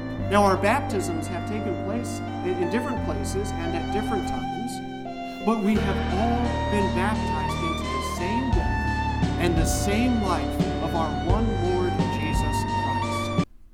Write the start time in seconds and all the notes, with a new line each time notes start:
Already playing: A1 A3 C4 E4 D5
0.18 G1 G2 D5 F5
0.54 D3 G5
0.89 A#3 C5 F5
1.24 D4 F5
1.58 G3 D5
1.92 A#3 F5
2.27 D4 G5
2.62 A#3 D5 A5
2.96 F1 F2 G5
3.32 C3
3.66 G3 E5
4.01 C4
4.36 F3
4.71 G3
5.05 C4 F5
5.40 G3 C5
5.74 D#1 D#2 A#4 G5, crash
6.09 A#2, closed hi-hat
6.43 D#3 D5 A#5, closed hi-hat
6.78 F4, closed hi-hat
7.13 G3 A#5, closed hi-hat
7.48 D#3 D#5 D6, closed hi-hat
7.82 G3 C6, closed hi-hat
8.17 A#2 F5 A#5, closed hi-hat
8.51 D1 D2 F#5 A5, kick, closed hi-hat
8.86 A2, closed hi-hat
9.21 D3 F#5, snare, closed hi-hat
9.55 F#4 D5, kick, closed hi-hat
9.90 A3 C5, closed hi-hat
10.25 D3 D5, closed hi-hat
10.59 A3 F#5, snare, closed hi-hat
10.95 A2, closed hi-hat
11.29 G1 G2 A#4 G5, kick, closed hi-hat
11.64 G3, closed hi-hat
11.99 A#3 C5 A#5, snare, closed hi-hat
12.33 G4, kick, closed hi-hat
12.67 A#5, closed hi-hat
13.02 A#3 D5 D6, closed hi-hat
13.36 D6, snare, closed hi-hat